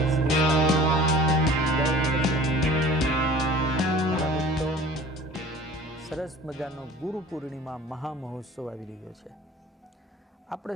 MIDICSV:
0, 0, Header, 1, 5, 480
1, 0, Start_track
1, 0, Key_signature, -3, "minor"
1, 0, Tempo, 775194
1, 1868, Time_signature, 4, 2, 24, 8
1, 6325, End_track
2, 0, Start_track
2, 0, Title_t, "Tonewheel organ"
2, 0, Program_c, 0, 16
2, 0, Note_on_c, 0, 51, 69
2, 0, Note_on_c, 0, 63, 69
2, 0, Note_on_c, 0, 72, 80
2, 5676, Note_off_c, 0, 51, 0
2, 5676, Note_off_c, 0, 72, 0
2, 5677, Note_off_c, 0, 63, 0
2, 6325, End_track
3, 0, Start_track
3, 0, Title_t, "Distorted electric guitar"
3, 0, Program_c, 1, 30
3, 0, Note_on_c, 1, 48, 79
3, 136, Note_off_c, 1, 48, 0
3, 185, Note_on_c, 1, 51, 91
3, 899, Note_off_c, 1, 51, 0
3, 909, Note_on_c, 1, 48, 110
3, 1621, Note_off_c, 1, 48, 0
3, 1630, Note_on_c, 1, 51, 95
3, 1862, Note_off_c, 1, 51, 0
3, 1866, Note_on_c, 1, 48, 110
3, 2340, Note_off_c, 1, 48, 0
3, 2346, Note_on_c, 1, 54, 104
3, 2592, Note_off_c, 1, 54, 0
3, 2592, Note_on_c, 1, 51, 108
3, 3063, Note_off_c, 1, 51, 0
3, 3072, Note_on_c, 1, 48, 80
3, 3262, Note_off_c, 1, 48, 0
3, 3309, Note_on_c, 1, 46, 112
3, 3781, Note_off_c, 1, 46, 0
3, 3797, Note_on_c, 1, 48, 73
3, 3984, Note_off_c, 1, 48, 0
3, 4035, Note_on_c, 1, 51, 99
3, 4504, Note_off_c, 1, 51, 0
3, 4507, Note_on_c, 1, 53, 101
3, 5220, Note_off_c, 1, 53, 0
3, 5226, Note_on_c, 1, 60, 108
3, 5460, Note_off_c, 1, 60, 0
3, 5471, Note_on_c, 1, 48, 95
3, 5702, Note_off_c, 1, 48, 0
3, 6325, End_track
4, 0, Start_track
4, 0, Title_t, "Fingered electric bass"
4, 0, Program_c, 2, 33
4, 0, Note_on_c, 2, 36, 89
4, 167, Note_off_c, 2, 36, 0
4, 180, Note_on_c, 2, 39, 95
4, 879, Note_off_c, 2, 39, 0
4, 910, Note_on_c, 2, 36, 97
4, 1605, Note_off_c, 2, 36, 0
4, 1627, Note_on_c, 2, 39, 92
4, 1850, Note_off_c, 2, 39, 0
4, 1867, Note_on_c, 2, 36, 95
4, 2323, Note_off_c, 2, 36, 0
4, 2341, Note_on_c, 2, 42, 94
4, 2567, Note_off_c, 2, 42, 0
4, 2581, Note_on_c, 2, 39, 98
4, 3040, Note_off_c, 2, 39, 0
4, 3058, Note_on_c, 2, 36, 71
4, 3286, Note_off_c, 2, 36, 0
4, 3304, Note_on_c, 2, 34, 88
4, 3761, Note_off_c, 2, 34, 0
4, 3793, Note_on_c, 2, 36, 83
4, 4014, Note_off_c, 2, 36, 0
4, 4026, Note_on_c, 2, 39, 92
4, 4482, Note_off_c, 2, 39, 0
4, 4503, Note_on_c, 2, 41, 101
4, 5200, Note_off_c, 2, 41, 0
4, 5225, Note_on_c, 2, 48, 83
4, 5449, Note_off_c, 2, 48, 0
4, 5469, Note_on_c, 2, 36, 91
4, 5691, Note_off_c, 2, 36, 0
4, 6325, End_track
5, 0, Start_track
5, 0, Title_t, "Drums"
5, 186, Note_on_c, 9, 42, 78
5, 248, Note_off_c, 9, 42, 0
5, 306, Note_on_c, 9, 42, 45
5, 368, Note_off_c, 9, 42, 0
5, 428, Note_on_c, 9, 42, 90
5, 430, Note_on_c, 9, 38, 102
5, 490, Note_off_c, 9, 42, 0
5, 492, Note_off_c, 9, 38, 0
5, 670, Note_on_c, 9, 42, 70
5, 732, Note_off_c, 9, 42, 0
5, 794, Note_on_c, 9, 42, 42
5, 797, Note_on_c, 9, 38, 35
5, 856, Note_off_c, 9, 42, 0
5, 859, Note_off_c, 9, 38, 0
5, 908, Note_on_c, 9, 42, 94
5, 909, Note_on_c, 9, 36, 107
5, 970, Note_off_c, 9, 42, 0
5, 971, Note_off_c, 9, 36, 0
5, 1030, Note_on_c, 9, 42, 43
5, 1092, Note_off_c, 9, 42, 0
5, 1148, Note_on_c, 9, 42, 74
5, 1210, Note_off_c, 9, 42, 0
5, 1265, Note_on_c, 9, 42, 45
5, 1327, Note_off_c, 9, 42, 0
5, 1388, Note_on_c, 9, 42, 100
5, 1391, Note_on_c, 9, 38, 118
5, 1450, Note_off_c, 9, 42, 0
5, 1453, Note_off_c, 9, 38, 0
5, 1511, Note_on_c, 9, 42, 47
5, 1573, Note_off_c, 9, 42, 0
5, 1625, Note_on_c, 9, 42, 65
5, 1628, Note_on_c, 9, 36, 89
5, 1687, Note_off_c, 9, 42, 0
5, 1690, Note_off_c, 9, 36, 0
5, 1745, Note_on_c, 9, 42, 40
5, 1807, Note_off_c, 9, 42, 0
5, 1864, Note_on_c, 9, 42, 99
5, 1868, Note_on_c, 9, 36, 113
5, 1926, Note_off_c, 9, 42, 0
5, 1930, Note_off_c, 9, 36, 0
5, 2104, Note_on_c, 9, 42, 74
5, 2166, Note_off_c, 9, 42, 0
5, 2348, Note_on_c, 9, 42, 91
5, 2350, Note_on_c, 9, 38, 117
5, 2410, Note_off_c, 9, 42, 0
5, 2412, Note_off_c, 9, 38, 0
5, 2467, Note_on_c, 9, 42, 45
5, 2529, Note_off_c, 9, 42, 0
5, 2592, Note_on_c, 9, 42, 71
5, 2654, Note_off_c, 9, 42, 0
5, 2716, Note_on_c, 9, 38, 33
5, 2778, Note_off_c, 9, 38, 0
5, 2831, Note_on_c, 9, 36, 118
5, 2833, Note_on_c, 9, 42, 98
5, 2893, Note_off_c, 9, 36, 0
5, 2895, Note_off_c, 9, 42, 0
5, 2953, Note_on_c, 9, 42, 51
5, 2955, Note_on_c, 9, 38, 31
5, 3015, Note_off_c, 9, 42, 0
5, 3017, Note_off_c, 9, 38, 0
5, 3072, Note_on_c, 9, 42, 84
5, 3134, Note_off_c, 9, 42, 0
5, 3196, Note_on_c, 9, 42, 47
5, 3258, Note_off_c, 9, 42, 0
5, 3314, Note_on_c, 9, 42, 104
5, 3317, Note_on_c, 9, 38, 122
5, 3376, Note_off_c, 9, 42, 0
5, 3379, Note_off_c, 9, 38, 0
5, 3435, Note_on_c, 9, 42, 50
5, 3497, Note_off_c, 9, 42, 0
5, 3552, Note_on_c, 9, 36, 76
5, 3553, Note_on_c, 9, 42, 72
5, 3614, Note_off_c, 9, 36, 0
5, 3615, Note_off_c, 9, 42, 0
5, 3793, Note_on_c, 9, 36, 110
5, 3795, Note_on_c, 9, 42, 94
5, 3855, Note_off_c, 9, 36, 0
5, 3857, Note_off_c, 9, 42, 0
5, 4036, Note_on_c, 9, 42, 75
5, 4098, Note_off_c, 9, 42, 0
5, 4153, Note_on_c, 9, 42, 46
5, 4215, Note_off_c, 9, 42, 0
5, 4272, Note_on_c, 9, 42, 87
5, 4274, Note_on_c, 9, 38, 113
5, 4334, Note_off_c, 9, 42, 0
5, 4336, Note_off_c, 9, 38, 0
5, 4511, Note_on_c, 9, 42, 63
5, 4573, Note_off_c, 9, 42, 0
5, 4635, Note_on_c, 9, 42, 43
5, 4697, Note_off_c, 9, 42, 0
5, 4752, Note_on_c, 9, 36, 98
5, 4755, Note_on_c, 9, 42, 93
5, 4814, Note_off_c, 9, 36, 0
5, 4817, Note_off_c, 9, 42, 0
5, 4877, Note_on_c, 9, 42, 43
5, 4880, Note_on_c, 9, 38, 33
5, 4939, Note_off_c, 9, 42, 0
5, 4942, Note_off_c, 9, 38, 0
5, 4991, Note_on_c, 9, 42, 73
5, 5053, Note_off_c, 9, 42, 0
5, 5108, Note_on_c, 9, 42, 42
5, 5170, Note_off_c, 9, 42, 0
5, 5228, Note_on_c, 9, 42, 102
5, 5231, Note_on_c, 9, 38, 127
5, 5290, Note_off_c, 9, 42, 0
5, 5293, Note_off_c, 9, 38, 0
5, 5354, Note_on_c, 9, 42, 45
5, 5416, Note_off_c, 9, 42, 0
5, 5471, Note_on_c, 9, 36, 85
5, 5474, Note_on_c, 9, 42, 71
5, 5533, Note_off_c, 9, 36, 0
5, 5536, Note_off_c, 9, 42, 0
5, 5598, Note_on_c, 9, 42, 42
5, 5600, Note_on_c, 9, 38, 30
5, 5660, Note_off_c, 9, 42, 0
5, 5662, Note_off_c, 9, 38, 0
5, 6325, End_track
0, 0, End_of_file